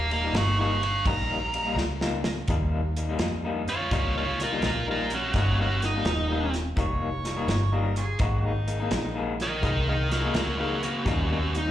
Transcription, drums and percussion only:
0.11 ride medium
0.34 snare loud
0.34 ride medium
0.83 ride medium
1.06 kick loud
1.06 ride medium
1.54 ride medium
1.78 snare medium
2.01 snare medium
2.24 snare loud
2.48 kick loud
2.48 closed hi-hat medium
2.97 closed hi-hat medium
3.19 snare loud
3.19 closed hi-hat medium
3.68 closed hi-hat medium
3.91 kick loud
3.91 closed hi-hat medium
4.40 snare soft
4.40 closed hi-hat medium
4.62 snare loud
4.62 closed hi-hat medium
5.10 closed hi-hat medium
5.34 kick loud
5.34 snare soft
5.34 closed hi-hat medium
5.82 snare soft
5.82 closed hi-hat medium
6.05 snare loud
6.05 closed hi-hat medium
6.54 snare soft
6.54 closed hi-hat medium
6.77 kick loud
6.77 closed hi-hat medium
7.25 snare soft
7.25 closed hi-hat medium
7.48 snare loud
7.48 closed hi-hat medium
7.96 closed hi-hat medium
8.19 kick loud
8.19 closed hi-hat medium
8.68 closed hi-hat medium
8.91 snare loud
8.91 closed hi-hat medium
9.40 snare soft
9.40 closed hi-hat medium
9.63 kick loud
9.63 closed hi-hat medium
10.12 snare soft
10.12 closed hi-hat medium
10.34 snare loud
10.34 closed hi-hat medium
10.83 closed hi-hat medium
11.06 kick loud
11.06 snare soft
11.06 closed hi-hat medium
11.55 closed hi-hat medium

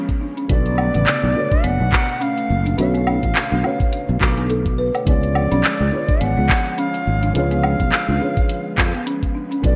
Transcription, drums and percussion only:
0.09 kick medium
0.09 closed hi-hat soft
0.22 shaker medium
0.37 closed hi-hat soft
0.37 shaker soft
0.50 kick loud
0.50 closed hi-hat medium
0.50 shaker soft
0.66 closed hi-hat soft
0.78 low woodblock medium
0.78 shaker medium
0.94 closed hi-hat soft
0.94 shaker soft
1.07 clap medium
1.07 closed hi-hat medium
1.07 shaker soft
1.24 shaker soft
1.36 shaker medium
1.52 kick loud
1.52 closed hi-hat soft
1.52 shaker soft
1.64 closed hi-hat medium
1.64 shaker soft
1.81 shaker soft
1.93 kick loud
1.93 clap medium
1.93 shaker medium
2.09 closed hi-hat soft
2.09 shaker soft
2.21 closed hi-hat medium
2.21 shaker soft
2.38 closed hi-hat soft
2.51 shaker medium
2.66 closed hi-hat soft
2.66 shaker soft
2.78 closed hi-hat medium
2.78 shaker soft
2.95 closed hi-hat soft
3.07 low woodblock medium
3.07 shaker medium
3.23 kick medium
3.23 closed hi-hat soft
3.23 shaker soft
3.35 clap medium
3.35 closed hi-hat medium
3.35 shaker soft
3.52 shaker soft
3.64 low woodblock medium
3.64 shaker medium
3.80 kick loud
3.80 closed hi-hat soft
3.80 shaker soft
3.93 closed hi-hat medium
3.93 shaker soft
4.10 shaker soft
4.21 kick loud
4.21 clap medium
4.21 shaker medium
4.38 closed hi-hat soft
4.38 shaker soft
4.50 closed hi-hat medium
4.50 shaker soft
4.66 kick medium
4.66 closed hi-hat soft
4.79 shaker medium
4.95 closed hi-hat soft
4.95 low woodblock medium
4.95 shaker soft
5.07 kick loud
5.07 closed hi-hat medium
5.07 shaker soft
5.23 closed hi-hat soft
5.35 low woodblock medium
5.35 shaker medium
5.52 closed hi-hat soft
5.52 shaker soft
5.64 clap medium
5.64 closed hi-hat medium
5.64 shaker soft
5.81 shaker soft
5.93 shaker medium
6.09 kick loud
6.09 closed hi-hat soft
6.09 shaker soft
6.21 closed hi-hat medium
6.21 shaker soft
6.38 shaker soft
6.49 kick loud
6.49 clap medium
6.49 shaker medium
6.66 closed hi-hat soft
6.66 shaker soft
6.78 closed hi-hat medium
6.78 shaker soft
6.94 closed hi-hat soft
7.07 shaker medium
7.23 closed hi-hat soft
7.23 shaker soft
7.35 closed hi-hat medium
7.35 shaker soft
7.51 closed hi-hat soft
7.64 low woodblock medium
7.64 shaker medium
7.80 kick medium
7.80 closed hi-hat soft
7.80 shaker soft
7.92 clap medium
7.92 closed hi-hat medium
7.92 shaker soft
8.09 shaker soft
8.22 shaker medium
8.37 kick loud
8.37 closed hi-hat soft
8.37 shaker soft
8.49 closed hi-hat medium
8.49 shaker soft
8.67 shaker soft
8.78 kick loud
8.78 clap medium
8.78 shaker medium
8.94 closed hi-hat soft
8.94 shaker soft
9.07 closed hi-hat medium
9.07 shaker soft
9.23 kick medium
9.23 closed hi-hat soft
9.36 shaker medium
9.52 closed hi-hat soft
9.52 shaker soft
9.64 kick loud
9.64 closed hi-hat medium
9.64 shaker soft

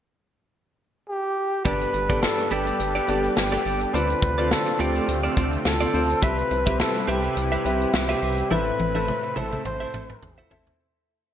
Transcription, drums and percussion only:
1.65 kick loud
1.65 closed hi-hat medium
1.65 shaker medium
1.81 closed hi-hat medium
1.81 shaker soft
1.94 closed hi-hat medium
2.09 kick medium
2.09 closed hi-hat medium
2.09 shaker soft
2.22 snare loud
2.22 shaker medium
2.38 closed hi-hat medium
2.38 shaker soft
2.51 closed hi-hat medium
2.51 shaker soft
2.67 closed hi-hat soft
2.67 shaker medium
2.79 closed hi-hat medium
2.79 shaker medium
2.95 closed hi-hat soft
2.95 shaker medium
3.08 closed hi-hat medium
3.24 closed hi-hat soft
3.24 shaker soft
3.37 snare loud
3.37 shaker medium
3.53 closed hi-hat soft
3.53 shaker soft
3.65 open hi-hat medium
3.81 closed hi-hat soft
3.81 shaker soft
3.94 closed hi-hat medium
3.94 shaker medium
4.10 closed hi-hat soft
4.10 shaker soft
4.22 kick medium
4.22 closed hi-hat medium
4.38 closed hi-hat soft
4.38 shaker soft
4.51 snare loud
4.51 shaker medium
4.67 closed hi-hat medium
4.67 shaker soft
4.80 closed hi-hat medium
4.80 shaker soft
4.95 closed hi-hat soft
4.95 shaker medium
5.08 closed hi-hat medium
5.08 shaker medium
5.24 closed hi-hat medium
5.24 shaker medium
5.37 kick medium
5.37 closed hi-hat medium
5.52 closed hi-hat soft
5.52 shaker medium
5.65 snare loud
5.65 shaker medium
5.81 closed hi-hat soft
5.81 shaker soft
5.94 open hi-hat medium
6.10 closed hi-hat soft
6.10 shaker soft
6.22 kick loud
6.22 closed hi-hat medium
6.22 shaker medium
6.38 closed hi-hat medium
6.38 shaker soft
6.51 closed hi-hat medium
6.67 kick medium
6.67 closed hi-hat medium
6.67 shaker soft
6.80 snare loud
6.80 shaker medium
6.95 closed hi-hat medium
6.95 shaker medium
7.08 closed hi-hat medium
7.08 shaker soft
7.24 closed hi-hat soft
7.24 shaker medium
7.37 closed hi-hat medium
7.37 shaker medium
7.52 closed hi-hat soft
7.52 shaker medium
7.65 closed hi-hat medium
7.81 closed hi-hat soft
7.81 shaker medium
7.94 snare loud
7.94 shaker medium
8.10 closed hi-hat soft
8.10 shaker soft
8.22 open hi-hat medium
8.38 closed hi-hat soft
8.38 shaker soft
8.51 high tom medium
8.51 shaker medium
8.67 shaker soft
8.79 high tom medium
8.79 shaker soft
8.95 high tom medium
8.95 shaker soft
9.08 mid tom medium
9.08 shaker medium
9.24 shaker soft
9.36 mid tom medium
9.36 shaker soft
9.52 mid tom medium
9.52 shaker medium
9.65 mid tom medium
9.65 shaker medium
9.81 shaker medium
9.94 mid tom medium
9.94 shaker medium
10.09 mid tom medium
10.09 shaker medium
10.22 floor tom loud
10.22 shaker medium
10.38 shaker soft
10.51 floor tom loud
10.51 shaker medium
10.67 floor tom medium
10.67 shaker soft

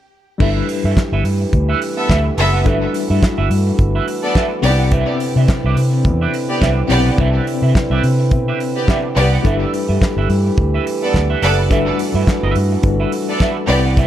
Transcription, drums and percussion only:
0.40 kick loud
0.40 crash loud
0.69 open hi-hat medium
0.97 kick loud
0.97 snare loud
0.97 clap loud
0.97 closed hi-hat medium
1.25 open hi-hat medium
1.53 kick loud
1.53 closed hi-hat medium
1.82 open hi-hat medium
2.10 kick loud
2.10 snare loud
2.10 clap medium
2.10 closed hi-hat medium
2.38 open hi-hat medium
2.66 kick loud
2.66 closed hi-hat medium
2.94 open hi-hat medium
3.23 kick loud
3.23 snare loud
3.23 clap loud
3.23 closed hi-hat medium
3.51 open hi-hat medium
3.79 kick loud
3.79 closed hi-hat medium
4.08 open hi-hat medium
4.35 kick loud
4.35 snare loud
4.35 clap medium
4.35 closed hi-hat medium
4.64 open hi-hat medium
4.92 kick loud
4.92 closed hi-hat medium
5.20 open hi-hat medium
5.48 kick loud
5.48 snare loud
5.48 clap loud
5.48 closed hi-hat medium
5.77 open hi-hat medium
6.05 kick loud
6.05 closed hi-hat medium
6.34 open hi-hat medium
6.62 kick loud
6.62 snare loud
6.62 clap loud
6.62 closed hi-hat medium
6.90 snare soft
6.90 open hi-hat medium
7.18 kick loud
7.18 closed hi-hat medium
7.47 open hi-hat medium
7.75 kick loud
7.75 snare loud
7.75 clap loud
7.75 closed hi-hat medium
8.04 open hi-hat medium
8.31 kick loud
8.31 closed hi-hat medium
8.60 open hi-hat medium
8.88 kick loud
8.88 snare loud
8.88 clap medium
8.88 closed hi-hat medium
9.17 open hi-hat medium
9.45 kick loud
9.45 closed hi-hat medium
9.74 open hi-hat medium
10.02 kick loud
10.02 snare loud
10.02 clap loud
10.02 closed hi-hat medium
10.30 open hi-hat medium
10.58 kick loud
10.58 closed hi-hat medium
10.87 open hi-hat medium
11.14 kick loud
11.14 snare loud
11.14 clap medium
11.14 closed hi-hat medium
11.43 snare soft
11.43 open hi-hat medium
11.71 kick loud
11.71 closed hi-hat medium
11.99 open hi-hat medium
12.27 kick loud
12.27 snare loud
12.27 clap medium
12.27 closed hi-hat medium
12.56 open hi-hat medium
12.83 kick loud
12.83 closed hi-hat medium
13.12 open hi-hat medium
13.40 kick loud
13.40 snare loud
13.40 clap medium
13.40 closed hi-hat medium
13.69 open hi-hat medium
13.97 kick loud
13.97 closed hi-hat medium

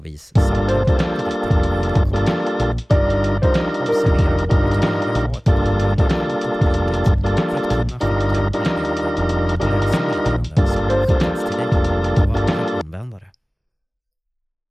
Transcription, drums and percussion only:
0.35 kick loud
0.35 closed hi-hat loud
0.55 closed hi-hat soft
0.69 closed hi-hat medium
0.87 kick medium
0.87 closed hi-hat medium
0.99 snare loud
0.99 closed hi-hat medium
1.19 closed hi-hat soft
1.31 closed hi-hat medium
1.51 kick medium
1.51 closed hi-hat soft
1.63 closed hi-hat medium
1.83 closed hi-hat medium
1.95 kick medium
1.95 closed hi-hat medium
2.16 closed hi-hat soft
2.26 snare loud
2.26 closed hi-hat medium
2.46 closed hi-hat soft
2.60 closed hi-hat medium
2.78 closed hi-hat medium
2.91 kick loud
2.91 closed hi-hat loud
3.10 closed hi-hat soft
3.24 closed hi-hat medium
3.43 kick medium
3.43 closed hi-hat medium
3.54 snare loud
3.54 closed hi-hat medium
3.74 closed hi-hat soft
3.86 closed hi-hat medium
4.06 kick medium
4.06 closed hi-hat soft
4.18 kick medium
4.18 closed hi-hat medium
4.38 closed hi-hat medium
4.51 kick medium
4.51 closed hi-hat medium
4.71 closed hi-hat soft
4.82 snare loud
4.82 closed hi-hat medium
5.02 closed hi-hat soft
5.15 closed hi-hat medium
5.34 closed hi-hat medium
5.46 kick loud
5.46 closed hi-hat loud
5.65 closed hi-hat soft
5.79 closed hi-hat medium
5.98 kick medium
5.98 closed hi-hat medium
6.10 snare loud
6.10 closed hi-hat medium
6.30 closed hi-hat soft
6.41 closed hi-hat medium
6.61 kick medium
6.61 closed hi-hat soft
6.74 closed hi-hat medium
6.94 closed hi-hat medium
7.06 kick medium
7.06 closed hi-hat medium
7.26 closed hi-hat soft
7.37 snare loud
7.37 closed hi-hat medium
7.57 closed hi-hat soft
7.70 closed hi-hat medium
7.89 closed hi-hat medium
8.01 closed hi-hat loud
8.21 closed hi-hat soft
8.35 closed hi-hat medium
8.53 closed hi-hat medium
8.65 snare loud
8.65 closed hi-hat medium
8.85 closed hi-hat soft
8.97 closed hi-hat medium
9.17 closed hi-hat soft
9.29 closed hi-hat medium
9.49 closed hi-hat medium
9.61 closed hi-hat medium
9.82 closed hi-hat soft
9.92 snare loud
9.92 closed hi-hat medium
10.12 closed hi-hat soft
10.26 closed hi-hat medium
10.44 closed hi-hat medium
10.57 kick loud
10.57 closed hi-hat loud
10.76 closed hi-hat soft
10.90 closed hi-hat medium
11.09 kick medium
11.09 closed hi-hat medium
11.20 snare loud
11.20 closed hi-hat medium
11.40 closed hi-hat soft
11.52 closed hi-hat medium
11.72 kick medium
11.72 closed hi-hat soft
11.85 closed hi-hat medium
12.04 closed hi-hat medium
12.16 kick medium
12.16 closed hi-hat medium
12.37 closed hi-hat soft
12.47 snare loud
12.47 closed hi-hat medium
12.68 closed hi-hat soft

